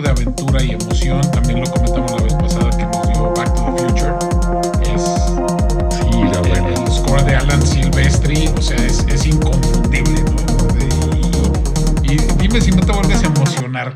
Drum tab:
HH |xx-xxx-xxx-xxx-x|xx-xxx-xxx-xxx-x|xx-xxx-xxx-xxx-x|xx-xxx-xxx-xxx-x|
BD |o---o---o---o---|o---o-o-o---o---|o---o---o---o---|o---o-o-o---o---|

HH |xxoxxxoxxxoxxxox|xxoxxxoxxxoxxxox|xxoxxxoxxxoxxxox|xxoxxxoxxxoxxxox|
BD |o---o---o---o---|o---o-o-o---o---|o---o---o---o---|o---o-o-o-------|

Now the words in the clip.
de aventura y emoción, también lo comentamos la vez pasada que nos dio Back to the Future, es... Sí, la buena. El, score de Alan Silvestri, o sea, es, es inconfundible, ¿no? y, dime si no te vuelves a emocionar